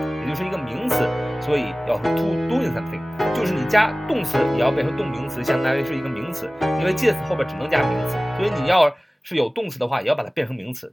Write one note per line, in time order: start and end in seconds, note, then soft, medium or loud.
0.00 0.87 D#2 medium
0.00 0.87 D#3 medium
0.00 0.57 D#4 medium
0.00 0.57 G4 medium
0.00 0.57 A#4 medium
0.00 0.57 C#5 medium
0.00 0.61 G5 medium
0.90 2.01 B1 medium
0.90 2.01 B2 medium
0.90 1.71 D#4 medium
0.90 1.71 A4 medium
0.90 1.72 B4 medium
0.90 1.72 C5 medium
0.90 1.72 F#5 medium
2.04 3.15 E2 medium
2.04 3.15 E3 medium
2.04 2.85 E4 medium
2.04 2.86 G#4 medium
2.04 2.86 B4 medium
2.04 2.86 D#5 medium
2.04 2.86 G#5 medium
3.19 4.30 G#1 medium
3.19 4.30 G#2 medium
3.19 4.00 F#4 medium
3.19 4.00 G#4 medium
3.19 3.26 A#4 medium
3.19 4.00 D#5 medium
3.19 4.01 G#5 medium
3.26 4.03 C5 medium
4.34 6.58 C#2 medium
4.34 6.58 C#3 medium
4.34 4.40 D#4 medium
4.34 5.14 G#4 medium
4.34 5.14 B4 medium
4.34 5.14 C#5 medium
4.34 5.15 G#5 medium
4.40 5.17 E4 medium
5.47 6.28 E4 medium
5.47 6.28 G#4 medium
5.47 6.28 B4 medium
5.47 6.29 C#5 medium
5.47 6.29 E5 loud
6.61 7.71 D#2 medium
6.61 7.71 D#3 medium
6.61 7.42 D#4 medium
6.61 7.42 G4 medium
6.61 7.42 A#4 medium
6.61 7.42 C#5 medium
6.61 7.42 G5 loud
7.75 8.73 B1 medium
7.75 8.73 B2 medium
7.75 8.56 D#4 medium
7.75 8.56 A4 medium
7.75 8.56 B4 medium
7.75 8.56 C#5 medium
7.75 7.82 G5 medium
7.83 8.60 G#5 medium
8.13 8.49 F#5 medium
8.51 8.73 D#5 medium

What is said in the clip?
也就是一个名词，所以要是 to doing something，就是你加动词也要变成动名词，相当于是一个名词，因为介词后边只能加名词，所以你要是有动词的话，也要把它变成名词。